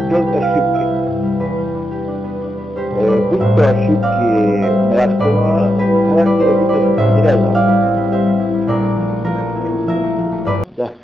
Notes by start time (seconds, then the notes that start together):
Already playing: C2 G3 C4 E4 G4 C5 G5 A5 C6
0.11 B4
0.26 G4
0.41 B4 F5
0.57 E4
0.74 B3 E5
0.91 G3
1.06 G2
1.23 G3
1.40 E2 B4
1.56 G3
1.74 D4
1.91 G4
2.08 D4
2.24 B3
2.42 D4
2.58 B3
2.75 G3 G4 C5
2.91 B2
3.08 G3 B4 D5
3.23 B2
3.40 A1 A2 C5 E5
3.57 G3
3.72 G4
3.87 G3
4.02 C4 D5 F5
4.18 G3
4.32 B3
4.47 G3
4.62 G4 C5 E5
4.77 G3
4.90 C4
5.06 G3
5.19 A1 A2 B4 D5
5.34 G3
5.48 B3
5.63 G3
5.79 E4 G4 B4
5.94 G3
6.09 B3
6.24 G3 B4 D5
6.40 B3 G4 C5
6.54 G3
6.69 E4 B4 D5
6.84 G3
6.96 A1 A2 C5 E5
7.11 G3
7.25 G4
7.40 G3
7.54 E4 D5 F5
7.68 G3
7.82 C4
7.97 G3
8.12 G4 C5 E5
8.26 G3
8.40 E4
8.53 G3
8.67 A#1 A#2 A#4 D5
8.81 A3
8.96 F3
9.09 A3
9.24 F3 F4 A#4
9.39 A3
9.55 E4
9.71 A3
9.87 F3 A#4 E5
10.03 A3
10.18 F3
10.32 A3
10.45 G1 G2 B4 D5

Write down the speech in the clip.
делать ошибки. Э, будь то ошибки нравственного характера, будь то ошибки материального характера. Да,